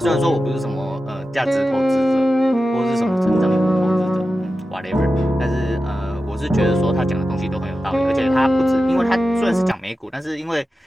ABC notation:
X:1
M:4/4
L:1/8
Q:"Swing" 1/4=74
K:Bbm
V:1 name="Tenor saxophone"
z3 D C2 B, G,- | G,3 z4 z | z3 D C2 B, G, |]
V:2 name="Grand piano" clef=bass
[B,,D,A,Fc]8 | [A,,E,G,B,_C]4 [D,,D,F,=A,C=E]4 | [G,,D,A,B,Fc]8 |]